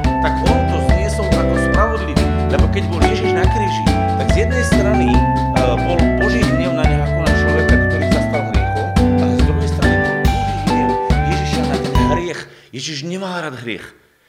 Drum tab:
CC |----------------|----------------|----------------|----------------|
HH |----p-------p---|----p-------p---|----p-------p---|----p-------p---|
SD |o-ooo-o-o-ooo-o-|o-o-o-ooo-ooo-o-|o-o-o-ooo-ooo-o-|o-o-o-ooo-ooo-o-|
BD |o---o---o---o---|o---o---o---o---|o---o---o---o---|o---o---o---o---|

CC |----------------|----------------|x---------------|x---------------|
HH |----p-------p---|----p-------p---|----p-------p---|----------------|
SD |o-o-o-ooo-ooo-o-|o-o-o-o-o-ooo-o-|o-ooo-o-o-o-oooo|----------------|
BD |o---o---o---o---|o---o---o---o---|o-------o-------|o---------------|